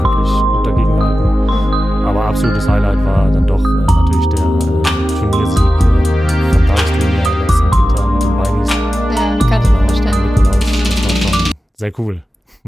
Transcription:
<<
  \new Staff \with { instrumentName = "Synth bell" } { \time 4/4 \key ees \major \tempo 4 = 125 c'''2 ees'''4 c'''8 ees'''8 | r4 f'''4 r4. ees'''8 | bes''2 d'''4 c'''8 ees'''8 | r4 f'''4 r4 ees'''8 d'''8 |
c'''2 d'''4 bes''8 d'''8 | r4 ees'''4 r4. d'''8 | }
  \new Staff \with { instrumentName = "Analog synth pad" } { \time 4/4 \key ees \major << { ees1~ | ees1 | <ees bes g'>1~ | <ees bes g'>1 |
<aes d'>1~ | <aes d'>1 | } \\ { <aes c'>1~ | <aes c'>1~ | <aes c'>1~ | <aes c'>1 |
r1 | r1 | } >> }
  \new Staff \with { instrumentName = "808-style bass" } { \clef bass \time 4/4 \key ees \major aes,,4. aes,,4 aes,,4.~ | aes,,4. aes,,4 aes,,8 aes,,4 | ees,2.~ ees,8 ees,8 | ees,4. ees,2 ees,8 |
bes,,2.~ bes,,8 bes,8 | bes,,4. bes,,2~ bes,,8 | }
  \new DrumStaff \with { instrumentName = "Drums" } \drummode { \time 4/4 r4 r4 r4 r4 | r4 r4 r4 r4 | <hh bd>8 hh8 hh8 hh8 <hc hh>8 hh8 hh8 <hh bd>8 | <hh bd>8 hh8 hh8 <hh bd>8 <hc hh>8 hh8 hh8 <hh bd>8 |
<hh bd>8 hh8 hh8 hh8 <hc hh>8 hh8 hh8 <hh bd>8 | <hh bd>8 hh8 \tuplet 3/2 { hh16 r16 r16 <hh bd>16 hh16 hh16 } <hh sn>32 sn32 sn32 sn32 <hh sn>32 <hh sn>32 <hh sn>32 <hh sn>32 <hh sn>32 sn32 sn32 sn32 <hh sn>32 sn32 sn16 | }
>>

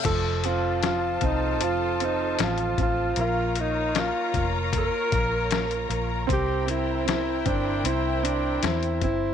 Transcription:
<<
  \new Staff \with { instrumentName = "String section" } { \time 4/4 \key f \phrygian \tempo 4 = 77 << { <f' c'' a''>1 | <f' des'' bes''>1 | <e' c'' g''>1 | } \\ { a'1 | bes'1~ | bes'1 | } >> }
  \new Staff \with { instrumentName = "Alto saxophone" } { \time 4/4 \key f \phrygian a'8 f'8 f'8 ees'8 f'8 ees'8 f'8 f'8 | f'8 ees'8 f'8 r8 bes'4. r8 | g'8 e'8 e'8 d'8 e'8 d'8 e'8 e'8 | }
  \new Staff \with { instrumentName = "Grand piano" } { \time 4/4 \key f \phrygian f8 c'8 f8 c'8 f8 c'8 f8 c'8 | bes8 bes8 bes8 bes8 bes8 bes8 bes8 bes8 | c'8 c'8 c'8 c'8 c'8 c'8 c'8 c'8 | }
  \new Staff \with { instrumentName = "Fingered electric bass" } { \clef bass \time 4/4 \key f \phrygian f,,4. c,8 f,,4 a,,8 a,,8 | bes,,4~ bes,,16 r16 f,,8. r16 bes,,4 bes,,8 | c,4. g,,8 c,4 e,8 g,,8 | }
  \new DrumStaff \with { instrumentName = "Drums" } \drummode { \time 4/4 <cymc hh bd>8 hh8 <hh sn>8 <hh bd>8 hh8 hh8 <hh sn>16 hh16 <hh bd>8 | hh8 hh8 <hh sn>8 <hh bd>8 <hh bd>8 <hh bd>8 <hh sn>16 hh16 hh8 | <hh bd>8 hh8 <hh sn>8 <hh bd>8 hh8 hh8 <hh sn>16 hh16 <hh bd>8 | }
>>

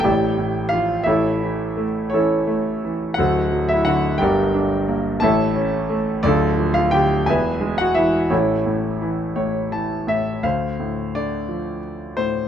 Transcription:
<<
  \new Staff \with { instrumentName = "Grand piano" } { \time 6/8 \key a \phrygian \tempo 4. = 58 << { <g' d''>4 f'8 <e' a' cis''>4 r8 | <cis' e' a'>4. <fis' a' c''>8. e'16 fis'8 | <g' bes' d''>4. <a' cis'' e''>4 r8 | <d' f' a'>8. f'16 g'8 <gis' b' e''>8. fis'16 e'8 |
<cis' e' a'>2 a''4 | \key d \minor c''4. r4. | } \\ { g''4 f''8 e''4 r8 | cis''4. fis''8. e''16 fis''8 | g''4. a''4 r8 | d''8. f''16 g''8 gis''8. fis''16 e''8 |
cis''4. cis''4 e''8 | f''4 d''4 r8 c''8 | } >> }
  \new Staff \with { instrumentName = "Grand piano" } { \clef bass \time 6/8 \key a \phrygian <a,, a,>8 a,8 f8 <a,, a,>8 e8 a8 | e8 a8 e8 <d,, d,>8 fis8 d8 | <g,, g,>8 d'8 bes8 <a,, a,>8 cis'8 a8 | <d,, d,>8 f8 d8 <e,, e,>8 gis8 e8 |
<a,, a,>8 a,8 e8 a,8 e8 a,8 | \key d \minor d,8 a,8 d8 f4 a,8 | }
>>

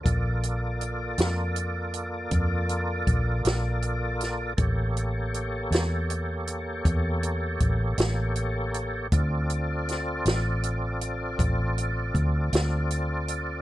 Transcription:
<<
  \new Staff \with { instrumentName = "Tonewheel organ" } { \time 12/8 \key d \minor \tempo 4. = 53 <bes f' a' d''>1. | <bes g' a' cis''>1. | <c' f' a' d''>1. | }
  \new Staff \with { instrumentName = "Fingered electric bass" } { \clef bass \time 12/8 \key d \minor bes,,4. f,4. f,4 bes,,8 bes,,4. | a,,4. e,4. e,4 a,,8 a,,4. | d,4. a,,4. a,,4 d,8 d,4. | }
  \new DrumStaff \with { instrumentName = "Drums" } \drummode { \time 12/8 <hh bd>8 hh8 hh8 <hh sn>8 hh8 hh8 <hh bd>8 hh8 <hh bd>8 <hh sn>8 hh8 <hh sn>8 | <hh bd>8 hh8 hh8 <hh sn>8 hh8 hh8 <hh bd>8 hh8 <hh bd>8 <hh sn>8 hh8 hh8 | <hh bd>8 hh8 <hh sn>8 <hh sn>8 hh8 hh8 <hh bd>8 hh8 <hh bd>8 <hh sn>8 hh8 hh8 | }
>>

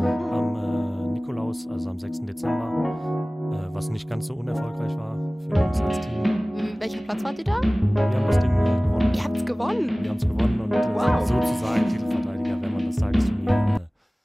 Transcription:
<<
  \new Staff \with { instrumentName = "Tine electric piano" } { \time 4/4 \key fes \lydian \tempo 4 = 87 <e b dis' e'>2~ <e b dis' e'>8 r4 <e b dis' e'>8 | <ees bes des' ges'>2~ <ees bes des' ges'>8 <ees bes des' bes'>8 r4 | <gis cis' ges'>2~ <gis cis' ges'>8 r4 <gis cis' e'>8 | <aes ces' fes'>2~ <aes ces' fes'>8 r4 <aes ces' ees'>8 |
<b dis' e'>2~ <b dis' e'>8 r4 <b dis' e'>8 | }
  \new Staff \with { instrumentName = "Fingered electric bass" } { \clef bass \time 4/4 \key fes \lydian r1 | r1 | e,2.~ e,16 gis,8. | ges,2.~ ges,16 r8. |
e,2.~ e,16 r16 gis,8 | }
  \new DrumStaff \with { instrumentName = "Drums" } \drummode { \time 4/4 r4 r4 r4 r4 | r4 r4 r4 r4 | <hh bd>16 sn16 hho8 <hh sn>8 <hh sn>8 hh16 sn16 hh16 bd16 <hh sn>8 hh16 sn16 | <hh bd>8 hh16 bd16 <hh sn>8 hh8 hh16 sn16 hh16 bd16 <hh sn>8 <hh sn>8 |
<hh bd>16 sn16 hho8 <hh sn>8 <hh sn>8 hh16 sn16 hh16 bd16 <hh sn>8 hh16 sn16 | }
>>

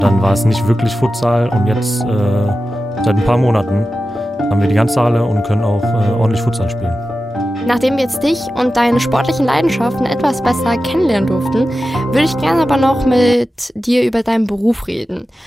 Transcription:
<<
  \new Staff \with { instrumentName = "Felt piano" } { \time 3/4 \key g \minor \tempo 4 = 123 << { bes''4 r2 | fis''4 r2 | g''4 r2 | f''4 r2 |
f''4 r2 | g''4 r2 | c'''8 r2 r8 | c'''8 r2 r8 |
c'''8 r2 r8 | } \\ { r8 d''8 bes''8 f''8 bes''8 f''8 | r8 b'8 fis''8 d''8 fis''8 d''8 | r8 bes'8 g''8 d''8 g''8 d''8 | r8 a'8 f''8 d''8 f''8 d''8 |
r8 bes'8 f''8 d''8 f''8 d''8 | r8 bes'8 g''8 d''8 g''8 d''8 | r16 c''16 g''16 c''16 bes'16 c''16 g16 c''16 g''16 c''16 g16 g''16 | r16 c''16 bes''16 c''16 bes'16 c''16 c16 c''16 bes''16 c''16 c16 bes''16 |
r16 c''16 g''16 c''16 bes'16 c''16 g,16 c''16 g''16 c''16 g,16 g''16 | } >> }
  \new Staff \with { instrumentName = "Felt piano" } { \clef bass \time 3/4 \key g \minor bes,8 d'4 r4. | b,8 b4 r4. | g,8 bes4 r4. | d8 d'4 r4. |
bes,8 bes4 r4. | g,8 bes4 r4. | c8 c'4 r4. | f,8 c'4 r4. |
c,8 c'4 r4. | }
>>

